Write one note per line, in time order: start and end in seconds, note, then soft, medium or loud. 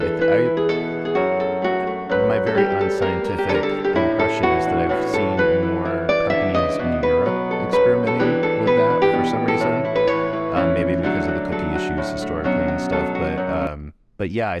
0.00 1.16 E3 medium
0.00 0.21 A4 medium
0.21 0.44 E4 medium
0.21 0.57 B4 medium
0.45 1.13 E4 soft
0.57 0.69 G#4 medium
0.69 1.16 B2 medium
0.69 1.04 A4 medium
1.05 1.16 G#4 medium
1.15 2.08 F#2 medium
1.15 1.62 F#4 medium
1.40 2.09 A4 medium
1.62 1.87 A3 medium
1.62 2.56 F#4 medium
1.87 3.96 A3 soft
2.09 2.56 F#2 medium
2.09 2.45 B4 medium
2.47 2.57 A4 medium
2.55 3.92 G3 medium
2.55 2.80 G4 medium
2.81 3.02 A4 medium
3.01 3.24 A#3 medium
3.01 3.37 A#4 medium
3.25 3.93 A#3 soft
3.38 3.49 G4 medium
3.49 3.93 D3 medium
3.49 3.54 A4 medium
3.54 3.62 A#4 medium
3.63 3.84 A4 medium
3.85 3.95 G4 medium
3.95 4.87 A2 medium
3.95 4.66 E4 medium
4.19 4.43 A4 medium
4.43 4.89 E3 medium
4.43 5.13 F#4 medium
4.67 4.88 D4 soft
4.89 5.34 A2 medium
4.89 5.36 E3 soft
4.89 5.35 C#4 soft
4.89 5.35 E4 soft
5.14 5.37 A4 medium
5.37 6.79 E3 medium
5.37 6.56 B4 medium
5.63 5.84 E4 soft
5.85 6.76 E4 medium
6.09 6.29 D5 loud
6.30 6.55 D3 medium
6.30 6.54 E5 loud
6.55 6.79 C#3 medium
6.55 7.02 D#5 loud
6.79 7.73 B2 medium
7.03 7.49 B4 medium
7.26 8.16 F#3 medium
7.51 7.72 A4 soft
7.73 8.20 F#2 medium
7.73 8.06 B4 medium
8.07 8.20 A4 medium
8.19 10.06 E3 medium
8.19 8.64 B3 soft
8.19 8.89 D4 medium
8.19 8.42 G4 medium
8.43 8.66 A4 medium
8.66 9.57 B3 medium
8.66 9.01 B4 loud
8.90 9.57 D4 soft
9.02 9.48 G4 loud
9.13 9.60 B2 medium
9.48 9.95 A4 medium
9.60 11.00 A2 medium
9.85 10.31 E4 medium
9.96 10.07 B4 loud
10.07 10.55 E3 medium
10.07 11.03 C#5 loud
10.33 11.01 E4 soft
10.56 11.00 E3 medium
10.56 11.01 C#4 medium
11.03 12.42 D3 medium
11.03 11.51 F#3 medium
11.03 12.20 A3 medium
11.03 11.28 F#4 medium
11.03 11.51 A4 medium
11.28 11.75 F#4 medium
11.52 12.42 F#3 medium
11.52 12.42 A4 soft
11.75 12.42 F#4 soft
11.98 12.41 A2 medium
12.22 12.44 A3 soft
12.44 13.38 B2 medium
12.44 12.91 F#3 medium
12.44 13.60 C#4 medium
12.44 12.67 F#4 medium
12.68 12.91 F#4 medium
12.92 13.67 F#3 medium
12.92 13.15 A4 medium
13.15 13.67 F#4 medium
13.37 13.67 F#2 medium
13.61 13.67 C#4 medium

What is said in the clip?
I th- I my very unscientific impression is that I've seen more companies in Europe experimenting with that for some reason. Yeah. Uh, maybe because of the cookie issues historically and stuff, but um, but yeah, I